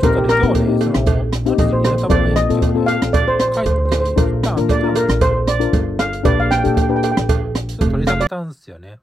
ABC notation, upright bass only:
X:1
M:4/4
L:1/16
Q:"Swing 16ths" 1/4=116
K:Bb
V:1 name="Upright bass" clef=bass
B,,,3 B,,4 B,,,4- B,,, B,,,4 | B,,,3 B,,4 B,,,4- B,,, D,,4 | B,,,3 B,,4 B,,,4- B,,, G,,,4 | B,,,3 B,,4 B,,,4- B,,, F,,,4 |]